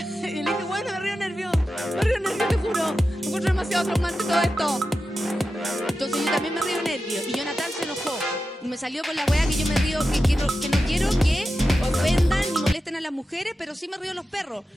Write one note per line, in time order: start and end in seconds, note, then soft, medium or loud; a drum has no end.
0.00 1.50 G#3 medium
0.00 1.50 F4 medium
0.00 1.50 G4 medium
0.00 1.52 F5 medium
0.46 0.55 F4 medium
0.46 0.55 G4 medium
0.46 0.55 G#4 medium
0.46 0.55 C5 medium
1.53 1.65 F1 medium
1.53 8.27 G#3 medium
1.53 8.27 F4 medium
1.53 8.27 G4 medium
1.53 5.37 C5 medium
1.53 kick loud
1.53 closed hi-hat medium
1.53 riser medium
1.67 2.00 F2 medium
1.78 open hi-hat loud
1.91 closed hi-hat soft
2.02 kick medium
2.02 closed hi-hat medium
2.26 2.38 F1 loud
2.26 open hi-hat loud
2.26 high woodblock medium
2.40 2.73 F1 medium
2.40 2.49 F4 medium
2.40 2.49 G4 medium
2.40 2.49 G#4 medium
2.40 2.49 C5 medium
2.40 closed hi-hat soft
2.50 kick loud
2.50 closed hi-hat medium
2.74 2.97 F1 loud
2.74 open hi-hat loud
2.74 high woodblock medium
2.88 closed hi-hat medium
2.99 kick loud
2.99 closed hi-hat medium
3.23 open hi-hat loud
3.37 closed hi-hat medium
3.47 3.70 F1 medium
3.47 kick loud
3.47 closed hi-hat medium
3.71 3.94 G1 loud
3.71 open hi-hat loud
3.85 closed hi-hat medium
3.95 4.18 F1 medium
3.95 kick loud
3.95 closed hi-hat medium
4.09 open hi-hat medium
4.20 4.42 F1 loud
4.20 open hi-hat loud
4.20 high woodblock medium
4.33 4.42 F4 medium
4.33 4.42 G4 medium
4.33 4.42 G#4 medium
4.33 4.42 C5 medium
4.33 closed hi-hat soft
4.44 4.66 F1 medium
4.44 kick loud
4.44 closed hi-hat medium
4.57 high woodblock medium
4.68 open hi-hat loud
4.82 closed hi-hat soft
4.82 high woodblock medium
4.92 kick loud
4.92 closed hi-hat medium
5.16 5.39 F1 loud
5.16 open hi-hat loud
5.30 closed hi-hat medium
5.41 5.52 F1 medium
5.41 8.28 A#4 medium
5.41 kick loud
5.41 closed hi-hat medium
5.54 5.87 F2 loud
5.65 open hi-hat loud
5.78 closed hi-hat soft
5.89 kick loud
5.89 closed hi-hat medium
6.13 6.25 F1 loud
6.13 open hi-hat loud
6.13 high woodblock medium
6.27 6.60 F1 medium
6.27 6.36 F4 medium
6.27 6.36 G4 medium
6.27 6.36 G#4 medium
6.27 6.36 C5 medium
6.27 closed hi-hat soft
6.37 kick loud
6.37 closed hi-hat medium
6.62 6.84 F1 loud
6.62 open hi-hat loud
6.62 high woodblock medium
6.75 closed hi-hat soft
6.86 kick loud
6.86 closed hi-hat medium
7.10 open hi-hat loud
7.24 closed hi-hat soft
7.34 7.57 F1 loud
7.34 kick loud
7.34 closed hi-hat medium
7.58 7.81 G1 loud
7.58 kick loud
7.58 open hi-hat loud
7.72 closed hi-hat soft
7.83 8.05 F1 loud
7.83 kick loud
7.83 closed hi-hat medium
7.96 open hi-hat medium
8.07 8.29 F1 loud
8.07 kick loud
8.07 open hi-hat loud
8.07 high woodblock medium
8.20 8.29 F4 medium
8.20 8.29 G4 medium
8.20 8.29 G#4 medium
8.20 8.29 C5 loud
8.20 closed hi-hat medium
9.04 snare medium
9.17 snare medium
9.28 9.50 F1 loud
9.28 12.73 G#3 medium
9.28 12.73 F4 medium
9.28 12.73 G4 medium
9.28 12.73 C5 medium
9.28 kick loud
9.28 closed hi-hat medium
9.28 crash loud
9.28 tambourine medium
9.28 impact medium
9.28 shekere medium
9.42 shekere soft
9.52 open hi-hat loud
9.52 tambourine medium
9.65 snare soft
9.65 closed hi-hat medium
9.65 shekere medium
9.76 kick loud
9.76 snare loud
9.76 closed hi-hat medium
9.76 tambourine medium
9.76 shekere medium
9.90 shekere soft
10.00 10.47 F1 loud
10.00 open hi-hat loud
10.00 tambourine medium
10.00 high woodblock medium
10.14 closed hi-hat medium
10.14 shekere medium
10.24 kick loud
10.24 closed hi-hat medium
10.24 tambourine medium
10.24 shekere medium
10.38 snare medium
10.38 shekere soft
10.48 snare soft
10.48 open hi-hat loud
10.48 tambourine medium
10.48 high woodblock medium
10.62 snare soft
10.62 closed hi-hat medium
10.62 shekere medium
10.73 11.09 D#1 medium
10.73 kick loud
10.73 snare loud
10.73 closed hi-hat medium
10.73 tambourine medium
10.73 shekere medium
10.86 shekere soft
10.97 open hi-hat loud
10.97 tambourine medium
11.11 11.33 F1 medium
11.11 snare soft
11.11 closed hi-hat medium
11.11 shekere medium
11.21 kick loud
11.21 closed hi-hat medium
11.21 open hi-hat medium
11.21 shekere medium
11.35 shekere soft
11.45 open hi-hat loud
11.45 tambourine medium
11.59 11.92 F1 loud
11.59 snare soft
11.59 closed hi-hat medium
11.59 shekere medium
11.69 kick loud
11.69 snare loud
11.69 closed hi-hat medium
11.69 tambourine medium
11.69 shekere medium
11.83 snare medium
11.83 open hi-hat medium
11.83 shekere soft
11.94 12.05 F2 loud
11.94 open hi-hat loud
11.94 tambourine medium
11.94 high woodblock medium
12.07 12.41 F1 loud
12.07 closed hi-hat medium
12.07 shekere medium
12.18 kick loud
12.18 closed hi-hat medium
12.18 tambourine medium
12.18 shekere medium
12.32 high woodblock medium
12.32 shekere soft
12.42 snare soft
12.42 open hi-hat loud
12.42 tambourine medium
12.56 closed hi-hat medium
12.56 high woodblock medium
12.56 shekere medium
12.66 12.73 D#1 medium
12.66 kick loud
12.66 snare loud
12.66 closed hi-hat medium
12.66 tambourine medium
12.66 shekere medium